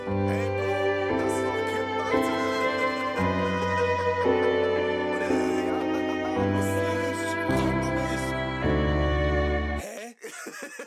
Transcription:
0.04 1.07 G2 medium
0.04 1.11 G4 medium
0.08 0.60 C5 medium
0.58 1.07 D5 medium
1.08 2.08 C4 soft
1.08 2.08 E4 soft
1.08 2.13 A4 medium
1.08 2.08 A4 soft
1.08 2.13 C5 medium
2.11 3.15 C4 soft
2.11 3.15 E4 soft
2.11 3.15 A4 soft
2.11 3.16 C5 medium
2.11 2.64 E5 medium
2.65 3.19 D5 medium
3.17 4.21 F#2 medium
3.17 4.25 B4 medium
3.17 4.24 D#5 medium
4.22 5.25 C4 soft
4.22 5.26 F#4 soft
4.22 4.79 A4 medium
4.22 5.26 A4 soft
4.22 5.29 D5 medium
4.78 5.33 D4 medium
5.27 6.31 C4 soft
5.27 6.31 F#4 soft
5.27 6.31 A4 soft
5.27 5.82 C5 medium
5.31 6.37 D#4 medium
5.81 6.32 D#5 medium
6.33 7.45 G2 medium
6.33 7.44 B3 soft
6.33 7.44 D4 soft
6.33 8.64 E4 medium
6.33 7.45 G4 soft
6.33 7.48 B4 medium
7.47 8.61 C2 medium
7.47 8.60 C4 soft
7.47 8.60 E4 soft
7.47 8.61 G4 soft
7.47 8.05 C5 medium
8.04 8.64 E5 medium
8.62 9.82 D2 medium
8.62 9.82 A3 soft
8.62 9.82 D#4 soft
8.62 9.82 F#4 medium
8.62 9.82 C5 soft
8.62 9.82 D5 medium

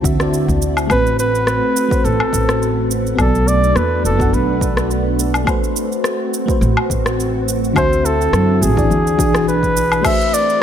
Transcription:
0.00 0.03 D3 medium
0.00 0.88 D3 medium
0.00 0.16 D3 medium
0.00 0.04 C4 medium
0.00 0.88 C4 medium
0.00 0.17 C4 medium
0.00 0.88 E4 medium
0.00 0.05 F#4 medium
0.00 3.15 F#4 medium
0.00 0.06 E5 medium
0.00 0.92 A5 medium
0.04 0.44 D2 medium
0.04 0.18 F#4 medium
0.04 0.18 E5 medium
0.04 kick loud
0.04 shaker medium
0.17 0.86 D3 medium
0.17 0.86 C4 medium
0.17 0.87 F#4 medium
0.17 cross-stick medium
0.17 shaker soft
0.22 0.88 D5 medium
0.34 shaker soft
0.49 0.86 D2 medium
0.49 kick medium
0.49 shaker soft
0.62 shaker medium
0.77 low woodblock medium
0.77 shaker soft
0.87 1.59 A1 medium
0.87 1.86 A3 medium
0.87 7.72 A3 medium
0.87 3.16 C4 medium
0.87 1.87 F#4 medium
0.87 1.88 B4 medium
0.87 kick loud
0.87 low woodblock medium
0.87 shaker soft
0.91 1.89 C4 medium
0.91 1.17 B4 loud
1.07 shaker soft
1.19 2.06 B4 loud
1.19 shaker medium
1.35 shaker soft
1.47 cross-stick medium
1.47 shaker soft
1.76 shaker medium
1.89 3.14 A3 medium
1.89 3.15 F#4 medium
1.89 3.16 B4 medium
1.89 kick loud
1.89 shaker soft
1.93 3.16 C5 medium
2.04 2.17 A1 medium
2.04 2.90 A4 medium
2.04 shaker soft
2.20 low woodblock medium
2.33 3.15 A1 medium
2.33 kick medium
2.33 shaker medium
2.49 cross-stick medium
2.49 shaker soft
2.63 shaker soft
2.91 shaker medium
3.07 shaker soft
3.16 3.72 B1 medium
3.16 4.15 B3 medium
3.16 5.45 B3 medium
3.16 5.45 D4 medium
3.16 4.15 F#4 medium
3.16 4.16 A4 medium
3.16 3.49 A4 loud
3.16 kick loud
3.16 low woodblock medium
3.16 shaker soft
3.21 4.17 D5 medium
3.35 shaker soft
3.48 3.78 D5 loud
3.48 shaker medium
3.64 shaker soft
3.76 4.06 E2 medium
3.76 4.04 B4 loud
3.76 cross-stick medium
3.76 shaker soft
4.04 4.29 F#1 medium
4.04 4.35 A4 medium
4.04 shaker medium
4.17 5.43 B3 medium
4.17 5.43 F#4 medium
4.17 5.44 A4 medium
4.17 kick loud
4.17 shaker soft
4.22 5.45 F#5 medium
4.33 5.44 B1 medium
4.33 4.90 B4 medium
4.33 shaker soft
4.61 kick loud
4.61 shaker medium
4.77 cross-stick medium
4.77 shaker soft
4.91 shaker soft
5.19 shaker medium
5.34 low woodblock medium
5.34 shaker soft
5.44 6.43 A3 medium
5.44 8.87 C4 medium
5.44 6.44 F#4 medium
5.44 10.00 F#4 medium
5.44 6.45 B4 medium
5.44 kick loud
5.44 low woodblock medium
5.44 shaker soft
5.49 6.46 C5 medium
5.64 shaker soft
5.76 shaker medium
5.92 shaker soft
6.04 cross-stick medium
6.04 shaker soft
6.34 shaker medium
6.46 7.71 A3 medium
6.46 7.72 F#4 medium
6.46 7.73 B4 medium
6.46 kick loud
6.46 shaker soft
6.51 7.74 C5 medium
6.61 6.74 A1 medium
6.61 shaker soft
6.77 low woodblock medium
6.90 7.72 A1 medium
6.90 kick medium
6.90 shaker medium
7.06 cross-stick medium
7.06 shaker soft
7.20 shaker soft
7.48 shaker medium
7.64 shaker soft
7.73 8.29 D2 medium
7.73 8.72 D3 medium
7.73 8.89 D3 medium
7.73 8.73 C4 medium
7.73 8.89 E4 medium
7.73 8.73 F#4 medium
7.73 kick loud
7.73 low woodblock medium
7.77 8.07 C5 loud
7.77 8.74 E5 medium
7.77 shaker soft
7.93 shaker soft
8.05 8.64 A4 loud
8.05 shaker medium
8.21 shaker soft
8.33 8.63 F#2 medium
8.33 cross-stick medium
8.33 shaker soft
8.62 8.86 A1 medium
8.62 9.48 G#4 medium
8.62 shaker medium
8.76 9.15 E3 medium
8.76 9.16 D4 medium
8.76 9.16 F#4 medium
8.76 9.16 D5 medium
8.76 kick loud
8.76 shaker soft
8.90 9.19 E2 medium
8.90 10.03 E3 medium
8.90 10.03 D4 medium
8.90 10.03 G#4 medium
8.90 shaker soft
9.07 shaker soft
9.18 10.01 B1 medium
9.18 9.31 E3 medium
9.18 9.32 D4 medium
9.18 9.32 F#4 medium
9.18 9.33 G#4 loud
9.18 kick loud
9.18 shaker medium
9.32 10.00 E3 medium
9.32 10.01 D4 medium
9.32 10.02 F#4 medium
9.32 cross-stick medium
9.32 shaker soft
9.37 10.02 G#4 medium
9.48 10.06 B4 loud
9.48 shaker soft
9.63 kick medium
9.63 shaker soft
9.77 shaker medium
9.92 low woodblock medium
9.92 shaker soft
10.02 10.62 A3 medium
10.02 10.62 C4 medium
10.02 10.62 F#4 medium
10.02 10.62 B4 medium
10.02 10.35 E5 loud
10.02 kick loud
10.02 crash loud
10.02 low woodblock medium
10.02 shaker soft
10.06 10.62 C5 medium
10.21 shaker soft
10.34 10.62 D5 loud
10.34 shaker medium
10.50 shaker soft

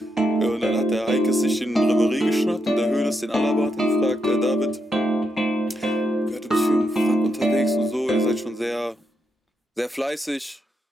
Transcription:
0.17 0.46 A3 medium
0.17 0.46 D#4 medium
0.17 0.46 F4 medium
0.17 0.47 G4 medium
0.17 0.47 A4 loud
0.63 0.92 A3 medium
0.63 0.92 D#4 medium
0.63 0.92 F4 medium
0.63 0.92 G4 medium
0.63 0.92 C5 medium
1.08 1.51 A3 medium
1.08 1.52 D#4 medium
1.08 1.52 F4 medium
1.08 1.52 G4 medium
1.08 1.52 C5 medium
1.75 2.05 A3 medium
1.75 2.05 D#4 medium
1.75 2.05 F4 medium
1.75 2.05 G4 medium
1.75 2.05 D#5 loud
2.20 2.50 A3 medium
2.20 2.50 D#4 medium
2.20 2.50 F4 medium
2.20 2.50 G4 medium
2.20 2.50 A4 medium
2.66 3.10 A3 medium
2.66 3.10 D#4 medium
2.66 3.10 F4 medium
2.66 3.10 G4 medium
2.66 3.10 D5 medium
3.34 3.63 A3 medium
3.34 3.63 D#4 medium
3.34 3.63 F4 medium
3.34 3.63 G4 medium
3.34 3.64 A4 loud
3.79 4.08 A3 medium
3.79 4.08 D#4 medium
3.79 4.08 F4 medium
3.79 4.09 G4 medium
3.79 4.09 D#5 medium
4.23 4.68 A3 medium
4.23 4.68 D#4 medium
4.23 4.68 F4 medium
4.23 4.68 G4 medium
4.23 4.68 D5 medium
4.92 5.21 A3 medium
4.92 5.21 D#4 medium
4.92 5.21 F4 medium
4.92 5.22 G4 medium
4.92 5.21 C5 loud
5.37 5.66 A3 medium
5.37 5.66 D#4 medium
5.37 5.67 F4 medium
5.37 5.66 G4 medium
5.37 5.67 C5 medium
5.83 6.26 A3 medium
5.83 6.26 D#4 medium
5.83 6.26 F4 medium
5.83 6.27 G4 medium
5.83 6.27 C5 medium
6.51 6.80 A3 medium
6.51 6.80 D#4 medium
6.51 6.80 F4 medium
6.51 6.80 G4 medium
6.51 6.80 D#5 loud
6.96 7.25 A3 medium
6.96 7.25 D#4 medium
6.96 7.25 F4 medium
6.96 7.25 G4 medium
6.96 7.25 C5 medium
7.41 7.84 A3 medium
7.41 7.84 D#4 medium
7.41 7.85 F4 medium
7.41 7.85 G4 medium
7.41 7.85 D5 medium
8.09 8.30 A3 medium
8.09 8.30 D#4 medium
8.09 8.30 F4 medium
8.09 8.30 G4 medium
8.09 8.30 C5 medium

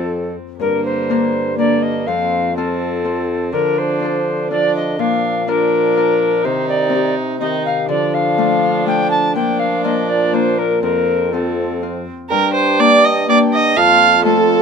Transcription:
0.00 0.33 F2 medium
0.00 0.63 F2 medium
0.00 0.34 F3 medium
0.00 0.40 C4 medium
0.00 0.62 C4 soft
0.00 0.36 A4 medium
0.00 0.63 A4 soft
0.60 2.08 G2 soft
0.60 2.09 G2 medium
0.60 1.55 D3 medium
0.60 1.54 A#3 medium
0.60 0.83 A#4 medium
0.85 1.57 C5 medium
1.10 1.57 A#3 soft
1.10 1.57 D4 soft
1.10 1.58 A#4 soft
1.58 2.10 D3 medium
1.58 2.09 A#3 soft
1.58 2.09 A#3 medium
1.58 2.09 D4 soft
1.58 2.09 A#4 soft
1.58 1.84 D5 medium
1.83 2.08 D#5 medium
2.07 3.53 F2 medium
2.07 3.56 F2 soft
2.07 2.56 F3 medium
2.07 2.55 C4 soft
2.07 2.56 F5 medium
2.56 3.52 F3 medium
2.56 3.54 C4 medium
2.56 3.03 C4 soft
2.56 3.04 F4 soft
2.56 3.52 A4 medium
2.56 3.04 A4 soft
3.05 3.55 C4 soft
3.05 4.01 F4 soft
3.05 4.01 A4 soft
3.52 5.00 D3 soft
3.52 5.01 D3 medium
3.52 4.49 F3 medium
3.52 4.50 D4 medium
3.52 3.80 A#4 medium
3.78 4.50 C5 medium
4.00 4.49 D4 soft
4.00 4.50 F4 soft
4.05 4.50 A4 soft
4.50 4.99 F3 medium
4.50 4.98 D4 medium
4.50 5.46 D4 soft
4.50 5.47 F4 soft
4.50 5.02 A4 soft
4.50 4.74 D5 medium
4.76 5.01 D#5 medium
4.99 6.46 A#2 medium
4.99 6.43 A#2 medium
4.99 5.47 F3 soft
4.99 5.46 D4 medium
4.99 5.50 F5 medium
5.47 6.47 F3 medium
5.47 5.95 D4 soft
5.47 6.45 D4 medium
5.47 5.95 F4 soft
5.47 5.96 A#4 soft
5.47 6.47 A#4 medium
5.96 6.46 D4 soft
5.96 6.46 F4 soft
5.96 6.47 A#4 soft
6.43 7.59 C3 medium
6.43 7.91 C3 soft
6.43 7.14 D#3 medium
6.43 7.40 D#4 medium
6.43 6.68 C5 medium
6.69 7.15 D5 medium
6.89 7.40 C4 soft
6.89 7.40 D#4 soft
6.95 7.41 G4 medium
7.41 7.91 D#3 medium
7.41 7.91 C4 soft
7.41 7.88 D#4 medium
7.41 7.91 D#4 soft
7.41 7.92 G4 soft
7.41 7.63 D#5 medium
7.66 7.89 F5 medium
7.88 9.36 D3 medium
7.88 9.31 D3 medium
7.88 9.35 F3 medium
7.88 9.32 D4 medium
7.88 8.16 D5 medium
8.14 8.87 F5 medium
8.38 8.85 A3 soft
8.38 8.85 D4 medium
8.38 8.86 F4 medium
8.86 9.37 A3 soft
8.86 9.83 D4 soft
8.86 9.83 F4 soft
8.86 9.10 G5 loud
9.11 9.34 A5 medium
9.35 10.85 A#2 medium
9.35 10.80 F3 medium
9.35 10.79 D4 medium
9.35 9.61 G5 loud
9.59 9.84 F5 medium
9.84 10.32 A#3 soft
9.84 10.33 D4 soft
9.84 10.33 F4 medium
9.84 10.10 D#5 medium
10.09 10.35 D5 medium
10.34 10.85 A#3 soft
10.34 10.85 D4 soft
10.34 11.32 F4 soft
10.34 10.60 C5 medium
10.59 10.82 A#4 medium
10.82 12.33 F2 soft
10.82 12.07 F2 medium
10.82 11.31 F3 medium
10.82 11.31 C4 medium
10.82 11.34 A#4 medium
11.32 12.05 F3 medium
11.32 12.09 C4 medium
11.32 11.81 C4 soft
11.32 11.82 F4 soft
11.32 11.82 A4 medium
11.82 12.33 C4 soft
11.82 12.33 F4 soft
12.29 13.79 G2 medium
12.29 13.73 G2 medium
12.29 13.25 D4 medium
12.29 12.53 A#4 loud
12.29 13.24 G5 medium
12.54 12.81 C5 medium
12.80 13.28 A#3 medium
12.80 13.28 D4 medium
12.80 13.06 D5 loud
13.04 13.28 D#5 medium
13.29 13.79 A#3 soft
13.29 13.79 D4 soft
13.29 13.78 D4 medium
13.29 13.37 D5 loud
13.29 13.79 G5 medium
13.53 13.78 D#5 medium
13.76 14.61 F2 medium
13.76 14.24 F4 medium
13.76 14.24 F5 loud
13.76 14.24 A5 medium
14.24 14.61 A3 medium
14.24 14.61 C4 medium
14.24 14.61 F4 medium
14.24 14.61 A4 loud
14.24 14.61 A5 medium

